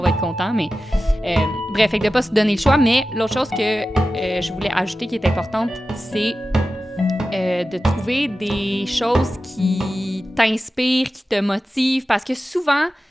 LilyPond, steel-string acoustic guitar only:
\new Staff \with { instrumentName = "Steel-string acoustic guitar" } { \time 6/8 \key b \dorian \tempo 4. = 46 << { b'8 b'8 e'8 b'4 e'8 | b'8 b'8 e'8 a'16 b'8. e'8 | cis''8 fis'8 d'8 fis'4 d'8 | b'8 fis'8 d'8 fis'4 d'8 | } \\ { a,4 a4 e4 | a,4 a4 e4 | b,4 b4 fis4 | b,4 b4 fis4 | } >> }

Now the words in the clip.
va être content, mais euh, bref, fait que de pas se donner le choix. Mais l'autre chose que euh, je voulais ajouter qui est importante, c'est euh, de trouver des choses qui t'inspirent, qui te motivent, parce que souvent,